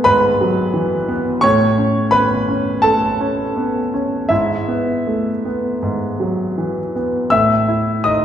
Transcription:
Already playing: G#2 A3 B3 G#4 G#5
0.04 G#2 B4 B5
0.41 F#3
0.74 E3
1.08 B3
1.41 A2 C#5 C#6
1.78 C#4
2.11 B3 B4 B5
2.49 C#4
2.82 A3 A4 A5
3.21 C#4
3.57 B3
3.94 C#4
4.29 G#2 E4 E5
4.68 B3
5.07 A3
5.45 B3
5.83 G#2
6.20 F#3
6.58 E3
6.96 B3
7.30 A2 E5 E6
7.68 E4
8.04 D#4 D#5 D#6

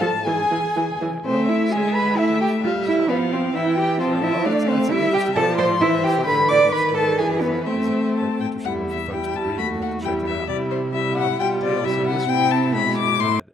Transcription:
0.00 F3 A4 A5
0.25 E3 G#4 G#5
0.51 E3
0.76 E3
1.01 E3
1.25 A3 C4 C5 E5
1.49 E4 E5
1.72 G#3 G#4 E5 G#5
1.95 B4 B5
2.18 A3 E4 E5
2.41 G4 G5
2.64 G3 F4 F5
2.87 E4 E5
3.09 F3 B3 B4 F5
3.32 C4 C5
3.54 E3 E4 E5 G5
3.78 G4 G5
4.00 F3 C4 C5 A5
4.23 E4 E5
4.45 A3 D4 D5 F5
4.68 C4 C5
4.90 G3 E4 E5
5.13 G4 G5
5.36 F3 A4 D5 A5
5.58 C5 C6
5.80 E3 E4 C5 E5
6.03 G4 G5
6.26 D3 B4 B5
6.48 D5 D6
6.72 D#3 B4 B5
6.95 A4 A5
7.18 E3 G#4 G#5
7.41 B3 B4
7.66 A3 C4 C5 E5
8.15 A5
8.40 G5
8.64 E2 G3 E4 F#5
8.90 E5
9.11 G3 E4 G5
9.36 A5
9.58 D#2 A3 F#4 B5
9.82 F#5
10.03 E2 G3 E4 G5
10.26 E5
10.48 C3 G3 E4 D5
10.71 C5
10.94 G3 E4 E5
11.17 F#5
11.39 B2 G3 F4 G5
11.62 D5
11.84 C3 G3 E4 E5
12.06 F#5
12.29 C3 C4 E4 G5
12.51 A5
12.74 B2 G#3 B5
12.97 D6
13.19 A2 A3 E4 C6

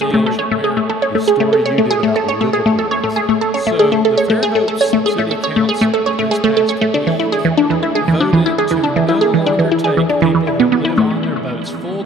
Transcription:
0.01 G#4
0.14 A3
0.26 A4
0.39 C#5
0.51 A3
0.64 G#4
0.77 A3
0.90 A4
1.02 C#5
1.15 A3
1.28 G#4
1.40 A3
1.53 A4
1.66 C#5
1.78 A3
1.91 G#4
2.03 A3
2.16 A4
2.28 C#5
2.41 A3
2.53 G#4
2.66 A3
2.79 A4
2.91 C#5
3.04 A3
3.16 G#4
3.29 A3
3.41 A4
3.54 C#5
3.67 A3
3.79 G#4
3.92 A3
4.05 A4
4.18 C#5
4.30 A3
4.43 G#4
4.55 A3
4.68 A4
4.81 C#5
4.93 A3
5.06 G#4
5.18 A3
5.31 A4
5.44 C#5
5.56 A3
5.69 G#4
5.81 A3
5.94 A4
6.06 C#5
6.19 A3
6.31 G#4
6.44 A3
6.57 A4
6.69 C#5
6.81 A3
6.94 D4
7.07 E3
7.19 E4
7.32 G#4
7.45 E3
7.57 D4
7.70 E3
7.83 E4
7.95 G#4
8.08 E3
8.20 D4
8.33 E3
8.46 E4
8.58 G#4
8.71 E3
8.84 D4
8.96 E3
9.09 E4
9.21 G#4
9.34 E3
9.46 D4
9.59 E3
9.72 E4
9.84 G#4
9.97 E3
10.10 D4
10.22 E3
10.35 E3
10.47 E4
10.60 B3
10.72 B3
10.85 E4
10.98 A3

